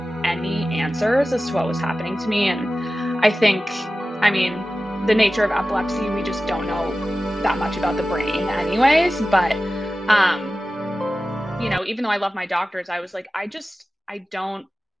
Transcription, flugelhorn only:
0.09 0.65 A#4 medium
0.94 1.39 G#4 medium
1.38 1.85 F#4 medium
1.84 2.73 E4 medium
2.72 3.36 F#4 medium
3.57 4.04 G4 medium
4.02 4.47 A4 medium
4.45 5.34 B4 medium
5.33 5.76 C#5 medium
5.74 7.05 D5 loud
7.04 9.68 A4 medium
10.57 11.02 D4 medium
11.01 11.48 E4 medium
11.46 11.78 F4 medium

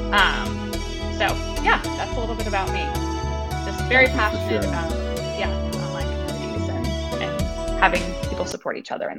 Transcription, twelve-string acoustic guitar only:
0.00 0.17 E4 medium
0.18 0.46 E4 medium
0.45 0.73 B3 medium
0.73 1.27 E4 medium
1.29 1.56 E4 medium
1.57 1.84 D4 medium
1.84 2.38 E4 medium
2.40 2.67 E4 medium
2.67 2.95 B3 medium
2.95 3.50 E4 medium
3.51 3.79 E4 medium
3.78 4.06 D4 medium
4.06 4.61 E4 medium
4.62 4.90 E4 medium
4.90 5.18 B3 medium
5.17 5.71 E4 medium
5.73 6.01 E4 medium
6.01 6.28 D4 medium
6.28 6.83 E4 medium
6.84 7.12 E4 medium
7.12 7.40 B3 medium
7.39 7.94 E4 medium
7.95 8.23 E4 medium
8.24 8.51 D4 medium

